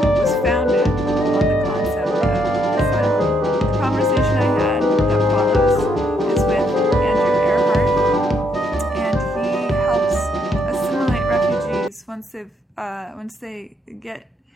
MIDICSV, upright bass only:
0, 0, Header, 1, 2, 480
1, 0, Start_track
1, 0, Tempo, 394477
1, 49, Time_signature, 7, 3, 24, 8
1, 14456, End_track
2, 0, Start_track
2, 0, Title_t, "Upright bass"
2, 0, Program_c, 0, 32
2, 39, Note_on_c, 0, 31, 98
2, 341, Note_off_c, 0, 31, 0
2, 533, Note_on_c, 0, 38, 86
2, 836, Note_off_c, 0, 38, 0
2, 1034, Note_on_c, 0, 31, 102
2, 1444, Note_off_c, 0, 31, 0
2, 1716, Note_on_c, 0, 31, 108
2, 2017, Note_off_c, 0, 31, 0
2, 2217, Note_on_c, 0, 38, 91
2, 2518, Note_off_c, 0, 38, 0
2, 2720, Note_on_c, 0, 31, 99
2, 3127, Note_off_c, 0, 31, 0
2, 3403, Note_on_c, 0, 32, 96
2, 3701, Note_off_c, 0, 32, 0
2, 3901, Note_on_c, 0, 39, 89
2, 4199, Note_off_c, 0, 39, 0
2, 4401, Note_on_c, 0, 32, 84
2, 4807, Note_off_c, 0, 32, 0
2, 5074, Note_on_c, 0, 32, 98
2, 5374, Note_off_c, 0, 32, 0
2, 5570, Note_on_c, 0, 39, 85
2, 5871, Note_off_c, 0, 39, 0
2, 6074, Note_on_c, 0, 32, 96
2, 6481, Note_off_c, 0, 32, 0
2, 6746, Note_on_c, 0, 31, 104
2, 7048, Note_off_c, 0, 31, 0
2, 7246, Note_on_c, 0, 38, 75
2, 7548, Note_off_c, 0, 38, 0
2, 7750, Note_on_c, 0, 31, 82
2, 8159, Note_off_c, 0, 31, 0
2, 8428, Note_on_c, 0, 31, 91
2, 8729, Note_off_c, 0, 31, 0
2, 8925, Note_on_c, 0, 38, 86
2, 9228, Note_off_c, 0, 38, 0
2, 9429, Note_on_c, 0, 31, 99
2, 9839, Note_off_c, 0, 31, 0
2, 10110, Note_on_c, 0, 31, 80
2, 10413, Note_off_c, 0, 31, 0
2, 10608, Note_on_c, 0, 38, 97
2, 10912, Note_off_c, 0, 38, 0
2, 11112, Note_on_c, 0, 31, 75
2, 11524, Note_off_c, 0, 31, 0
2, 11799, Note_on_c, 0, 31, 86
2, 12101, Note_off_c, 0, 31, 0
2, 12303, Note_on_c, 0, 38, 90
2, 12605, Note_off_c, 0, 38, 0
2, 12809, Note_on_c, 0, 31, 76
2, 13218, Note_off_c, 0, 31, 0
2, 13492, Note_on_c, 0, 31, 102
2, 13792, Note_off_c, 0, 31, 0
2, 13992, Note_on_c, 0, 38, 89
2, 14292, Note_off_c, 0, 38, 0
2, 14456, End_track
0, 0, End_of_file